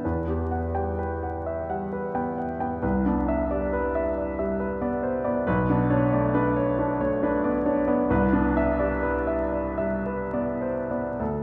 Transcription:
0.05 2.80 E2 soft
0.05 0.42 B4 soft
0.27 0.65 B3 soft
0.27 0.65 G4 soft
0.51 0.89 F#5 soft
0.75 1.13 G3 soft
0.75 1.12 G5 soft
0.99 1.36 B4 soft
1.23 1.60 F#5 soft
1.46 1.69 E5 soft
1.70 2.06 G3 soft
1.70 2.06 F#5 soft
1.92 2.29 B4 soft
2.15 2.51 B3 soft
2.15 2.51 G5 soft
2.38 2.61 F#5 soft
2.60 2.83 B3 soft
2.60 2.83 G5 soft
2.83 5.43 C2 medium
2.83 3.19 B4 soft
3.06 3.42 B3 soft
3.06 3.42 D4 medium
3.28 3.64 E5 medium
3.51 3.86 G3 soft
3.51 3.86 D5 medium
3.73 4.08 B4 medium
3.95 4.30 E5 medium
4.18 4.39 D5 soft
4.39 4.73 G3 medium
4.39 4.73 E5 medium
4.60 4.95 B4 medium
4.81 5.16 B3 medium
4.81 5.16 D5 medium
5.03 5.25 C5 soft
5.24 5.47 B3 medium
5.24 5.46 D5 medium
5.47 8.06 B1 medium
5.47 5.82 B4 medium
5.70 6.04 B3 medium
5.70 5.89 D4 medium
5.90 6.25 D4 medium
5.90 6.25 C#5 medium
6.12 6.48 A3 medium
6.12 6.47 D5 medium
6.34 6.70 D4 medium
6.34 6.69 B4 medium
6.56 6.92 C#5 medium
6.79 7.14 D4 medium
6.79 7.01 B4 soft
7.01 7.35 A3 medium
7.01 7.35 C#5 medium
7.23 7.57 D4 medium
7.23 7.57 B4 medium
7.44 7.79 B3 medium
7.44 7.79 D5 medium
7.66 8.01 D4 medium
7.66 7.88 C#5 medium
7.88 8.10 B3 medium
7.88 8.10 D5 medium
8.10 11.16 C2 medium
8.10 8.46 B4 medium
8.33 8.70 B3 medium
8.33 8.69 D4 medium
8.57 8.94 E5 medium
8.79 9.18 G3 medium
8.79 9.18 D5 medium
9.03 9.43 B4 medium
9.27 9.68 E5 soft
9.52 9.79 D5 soft
9.78 10.22 G3 soft
9.78 10.22 E5 soft
10.06 10.50 B4 soft
10.33 10.79 B3 medium
10.33 10.79 D5 medium
10.61 10.90 C5 soft
10.91 11.20 B3 soft
10.91 11.20 D5 soft
11.20 11.42 D2 medium
11.20 11.42 A4 soft

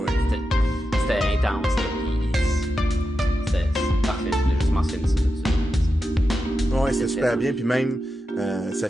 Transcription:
0.07 0.33 C2 loud
0.07 0.27 A#3 medium
0.07 0.27 C4 medium
0.07 0.27 D#4 medium
0.07 0.27 G4 loud
0.07 0.18 A#4 loud
0.07 kick loud
0.51 0.76 A1 medium
0.51 0.69 A#3 medium
0.51 0.69 C4 medium
0.51 0.70 D#4 medium
0.51 0.70 G4 medium
0.51 0.71 C5 medium
0.51 kick medium
0.92 1.06 A#1 medium
0.92 1.12 A#3 medium
0.92 1.12 C4 medium
0.92 1.12 D#4 medium
0.92 1.12 G4 medium
0.92 1.13 C5 medium
0.92 kick loud
0.92 snare loud
1.21 1.46 C2 loud
1.21 1.32 D#5 medium
1.21 kick medium
1.49 1.69 A#3 medium
1.49 1.69 C4 medium
1.49 1.69 D#4 medium
1.49 1.69 G4 medium
1.64 1.74 C5 medium
1.64 kick loud
1.77 2.18 A#4 medium
1.77 snare loud
1.92 2.11 A#3 medium
1.92 2.11 C4 medium
1.92 2.11 D#4 medium
1.92 2.11 G4 medium
2.06 2.36 A1 medium
2.34 2.59 D2 loud
2.34 2.54 A3 medium
2.34 2.54 C4 medium
2.34 2.54 D4 medium
2.34 2.54 F4 loud
2.34 2.45 C5 loud
2.34 kick loud
2.34 closed hi-hat medium
2.63 closed hi-hat soft
2.77 3.02 D2 medium
2.77 2.96 A3 medium
2.77 2.96 C4 medium
2.77 2.96 D4 medium
2.77 2.96 F4 medium
2.77 2.98 D5 medium
2.77 kick medium
2.91 closed hi-hat medium
3.19 3.32 C2 medium
3.19 3.39 A3 medium
3.19 3.39 C4 medium
3.19 3.39 D4 medium
3.19 3.39 F4 medium
3.19 3.39 D5 medium
3.19 kick loud
3.19 closed hi-hat soft
3.47 3.72 D2 loud
3.47 kick medium
3.47 closed hi-hat medium
3.75 3.95 A3 medium
3.75 3.95 C4 medium
3.75 3.95 D4 medium
3.75 3.96 F4 medium
3.75 3.86 C5 medium
3.75 snare medium
3.75 closed hi-hat medium
3.90 kick medium
4.04 snare loud
4.04 closed hi-hat medium
4.19 4.37 A3 medium
4.19 4.37 C4 medium
4.19 4.38 D4 medium
4.19 4.38 F4 medium
4.32 4.57 C2 medium
4.32 4.43 A4 medium
4.32 closed hi-hat medium
4.60 4.85 D#2 loud
4.60 4.80 A#3 medium
4.60 4.80 D4 medium
4.60 4.80 D#4 medium
4.60 4.80 G4 loud
4.60 kick loud
4.60 closed hi-hat medium
4.89 closed hi-hat soft
5.04 5.29 C2 medium
5.04 5.22 A#3 medium
5.04 5.22 D4 medium
5.04 5.22 D#4 medium
5.04 5.23 G4 medium
5.04 kick medium
5.17 closed hi-hat medium
5.45 5.59 D2 medium
5.45 5.65 A#3 medium
5.45 5.65 D4 medium
5.45 5.65 D#4 medium
5.45 5.65 G4 medium
5.45 kick loud
5.45 snare loud
5.45 closed hi-hat soft
5.74 5.99 D#2 loud
5.74 kick medium
5.74 closed hi-hat medium
6.02 6.21 A#3 medium
6.02 6.22 D4 medium
6.02 6.22 D#4 medium
6.02 6.22 G4 medium
6.02 closed hi-hat medium
6.17 kick medium
6.30 snare loud
6.30 closed hi-hat medium
6.45 6.64 A#3 medium
6.45 6.64 D4 medium
6.45 6.64 D#4 medium
6.45 6.64 G4 medium
6.59 6.84 F1 medium
6.59 closed hi-hat medium
6.87 7.06 A#3 medium
6.87 7.07 D4 medium
6.87 7.07 F4 medium
6.87 7.07 G4 loud
7.30 7.49 A#3 medium
7.30 7.49 D4 medium
7.30 7.49 F4 medium
7.30 7.49 G4 medium
7.72 7.91 A#3 medium
7.72 7.92 D4 medium
7.72 7.92 F4 medium
7.72 7.92 G4 medium
8.28 8.48 A#3 medium
8.28 8.48 D4 medium
8.28 8.48 F4 medium
8.28 8.48 G4 medium
8.72 8.84 A#3 medium
8.72 8.84 D4 medium
8.72 8.84 F4 medium
8.72 8.84 G4 medium

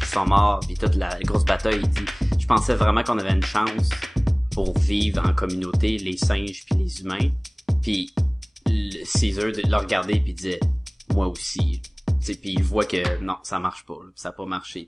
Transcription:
0.02 clap loud
0.02 shaker soft
0.13 clap loud
0.13 shaker loud
0.26 0.55 A#1 medium
0.26 mid tom medium
0.26 shaker soft
0.37 kick loud
0.37 shaker medium
0.61 1.16 D#1 medium
0.61 shaker loud
0.75 shaker soft
0.86 kick loud
0.86 shaker medium
1.11 shaker loud
1.23 1.31 F#1 loud
1.23 shaker soft
1.34 2.14 D#1 loud
1.34 kick loud
1.34 shaker medium
1.48 clap medium
1.59 shaker loud
1.72 clap medium
1.72 shaker soft
1.83 kick loud
1.83 mid tom medium
1.83 shaker medium
1.97 clap medium
1.97 shaker soft
2.08 clap medium
2.08 shaker loud
2.21 2.50 A#1 medium
2.21 mid tom medium
2.21 shaker soft
2.32 kick loud
2.32 mid tom medium
2.32 shaker medium
2.56 2.82 F#1 loud
2.56 shaker loud
2.71 shaker soft
2.81 2.90 D#1 medium
2.81 kick loud
2.81 shaker medium
3.06 shaker loud
3.19 shaker soft
3.30 kick loud
3.30 shaker medium
3.43 clap medium
3.55 shaker medium
3.67 clap medium
3.67 shaker soft
3.78 kick loud
3.78 mid tom medium
3.78 shaker medium
3.92 clap medium
3.92 shaker soft
4.03 clap medium
4.03 shaker medium
4.16 4.46 A#1 medium
4.16 mid tom medium
4.16 shaker soft
4.27 kick loud
4.27 shaker medium
4.52 4.75 D#1 medium
4.52 shaker medium
4.66 shaker soft
4.76 4.85 C#2 medium
4.76 kick loud
4.76 shaker medium
5.00 5.09 D#2 medium
5.00 shaker loud
5.14 5.21 G#1 loud
5.14 shaker soft
5.25 kick loud
5.25 shaker soft
5.50 shaker medium
5.63 shaker soft
5.74 kick loud
5.74 shaker soft
5.88 shaker soft
5.99 shaker medium
6.12 shaker soft
6.22 kick loud
6.22 shaker medium
6.47 shaker medium
6.61 shaker soft
6.71 kick loud
6.71 shaker soft
6.96 shaker medium
7.10 shaker soft
7.20 kick loud
7.20 shaker soft
7.45 shaker medium
7.58 shaker soft
7.69 kick loud
7.69 shaker soft
7.83 shaker soft
7.94 shaker medium
8.07 shaker soft
8.17 kick loud
8.17 shaker soft
8.43 shaker medium
8.56 shaker soft
8.66 kick loud
8.66 shaker soft
8.91 shaker medium
9.05 shaker soft
9.15 kick loud
9.15 shaker soft
9.40 shaker medium
9.54 shaker soft
9.64 kick loud
9.64 shaker soft
9.78 shaker soft
9.89 shaker medium
10.03 shaker soft
10.13 kick loud
10.13 shaker soft
10.38 shaker medium
10.51 shaker soft
10.61 kick loud
10.61 shaker soft
10.87 shaker medium
11.00 shaker soft
11.10 kick loud
11.10 shaker soft
11.35 shaker medium
11.49 shaker soft
11.59 kick loud
11.59 shaker soft
11.73 shaker soft
11.84 shaker medium
11.98 shaker soft
12.08 kick loud
12.08 shaker soft
12.22 shaker soft
12.33 shaker medium
12.46 shaker soft
12.56 kick loud
12.56 shaker soft
12.82 shaker medium
12.95 shaker soft
13.05 kick loud
13.05 clap medium

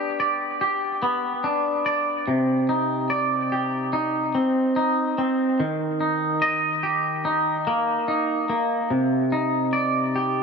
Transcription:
0.00 1.01 B3 medium
0.00 1.43 D4 medium
0.00 0.60 G4 medium
0.00 0.19 D5 medium
0.20 1.85 D5 medium
0.61 2.27 G4 medium
1.02 2.27 B3 medium
1.44 2.27 D4 medium
1.86 2.27 D5 medium
2.28 4.35 C3 medium
2.69 3.93 D#4 medium
3.10 5.17 D5 medium
3.52 6.83 G4 medium
3.93 4.76 D#4 medium
4.35 5.17 C4 medium
4.76 6.00 D#4 medium
5.18 5.59 C4 medium
5.60 7.67 D#3 medium
6.01 7.24 D#4 medium
6.42 8.50 D#5 medium
6.83 10.15 G4 medium
7.25 8.07 D#4 medium
7.67 8.48 A#3 medium
8.08 8.91 D#4 medium
8.49 8.91 A#3 medium
8.90 10.42 C3 medium
9.32 10.42 D#4 medium
9.73 10.42 D5 medium
10.16 10.42 G4 medium

